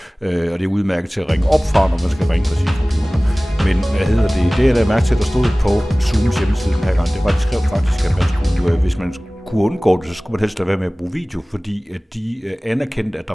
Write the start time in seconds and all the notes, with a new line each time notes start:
1.29 C#2 G#3 F#4 G#4, kick, closed hi-hat
1.41 C#2, snare
1.52 C#2, closed hi-hat, open hi-hat
1.64 G#1
1.75 D#2 B4, kick, snare, clap, closed hi-hat
1.96 C#2 E5, closed hi-hat, open hi-hat
2.10 C#2, closed hi-hat
2.21 G#4, kick, closed hi-hat
2.32 C#2 G#4, snare
2.44 C#2, snare, closed hi-hat, open hi-hat
2.56 F#2
2.67 D#2, kick, snare, clap, closed hi-hat
2.79 C#2
2.90 C#2 E2, closed hi-hat, open hi-hat
3.02 C#2, snare
3.14 C#2, kick, open hi-hat
3.25 C#2
3.37 C#2, closed hi-hat, open hi-hat
3.48 G#1
3.60 D#2, kick, snare, clap, closed hi-hat
3.72 snare
3.83 C#2 C#5, closed hi-hat, open hi-hat
3.94 C#2 C#5
4.06 kick, closed hi-hat
4.17 C#2 E5, clap
4.29 C#2, closed hi-hat, open hi-hat
4.41 F#2
4.52 D#2, kick, snare, clap, closed hi-hat
4.64 C#2
4.75 C#2 E2, snare, closed hi-hat, open hi-hat
4.87 C#2
4.98 C#2, kick, closed hi-hat
5.10 C#2, snare
5.21 C#2, closed hi-hat, open hi-hat
5.33 G#1
5.44 D#2 F#5, kick, snare, clap, closed hi-hat
5.68 C#2, closed hi-hat, open hi-hat
5.79 C#2, closed hi-hat
5.90 kick, closed hi-hat
6.02 C#2, snare
6.14 C#2, snare, closed hi-hat, open hi-hat
6.25 F#2
6.36 D#2, kick, snare, clap, closed hi-hat
6.49 C#2
6.60 C#2 E2, closed hi-hat, open hi-hat
6.72 C#2, snare
6.83 C#2, kick, open hi-hat
6.95 C#2
7.06 C#2, closed hi-hat, open hi-hat
7.18 G#1
7.29 D#2, kick, snare, clap, closed hi-hat
7.41 snare
7.52 C#2, closed hi-hat, open hi-hat
7.64 C#2
7.75 kick, closed hi-hat
7.87 C#2, clap
7.98 G#1 C#2, closed hi-hat, open hi-hat
8.10 F#2, kick
8.21 D#2, kick, snare, clap, closed hi-hat
8.33 C#2
8.44 G#1 E2, snare, closed hi-hat, open hi-hat
8.56 C#2
8.68 C#2 F#4, kick, floor tom
8.75 B4
8.82 E5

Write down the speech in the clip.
Øh, og det er udmærket til at ringe op fra, når man skal ringe fra sin computer. Men hvad hedder det? Det jeg lavede mærke til, der stod på Zooms hjemmeside den her gang, det var, at de skrev faktisk, at man skulle, øh, hvis man kunne undgå det, så skulle man helst lade være med at bruge video, fordi at de øh, anerkendte, at der